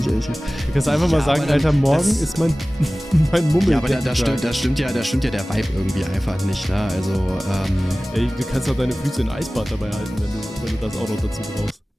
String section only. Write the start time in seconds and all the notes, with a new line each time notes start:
Already playing: B3 A#4 C#5 D#5
2.11 B3 G#4 C#5 E5
6.14 A#4 D#5
10.17 G#4 C#5 E5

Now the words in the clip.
ich echt. Du kannst einfach Ja, mal sagen, dann- Alter, morgen das- ist mein, mein Mummel. Ja, aber da, da stimmt, da stimmt ja, da stimmt ja der Vibe irgendwie einfach nicht, ne? Also, ähm, Ey, du kannst auch deine Füße in Eisbad dabei halten, wenn du, wenn du das auch noch dazu brauchst.